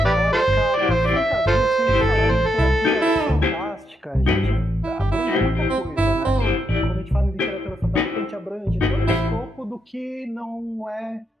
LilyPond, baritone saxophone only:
\new Staff \with { instrumentName = "Baritone saxophone" } { \time 4/4 \key a \minor \tempo 4 = 106 r1 | r8 e'16 r8 e'8. r2 | r8 e'16 g'16 e'8 r8 c'16 r16 e'8 c'8 r8 | r1 |
e'8 r2. r8 | }